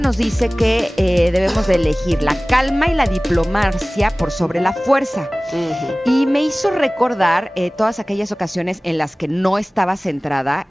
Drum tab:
HH |xxxxxxo-xxxxxxx-|xxxxx-xxxxxxx---|xxxxx-xxxxxxx---|----------------|
SD |--o-----o-------|--------o-o-----|--o-----o-------|----------------|

HH |----------------|----------------|----------------|
SD |----------------|----------------|----------------|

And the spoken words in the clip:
nos dice que eh, debemos de elegir la calma y la diplomacia por sobre la fuerza. Y me hizo recordar eh, todas aquellas ocasiones en las que no estaba centrada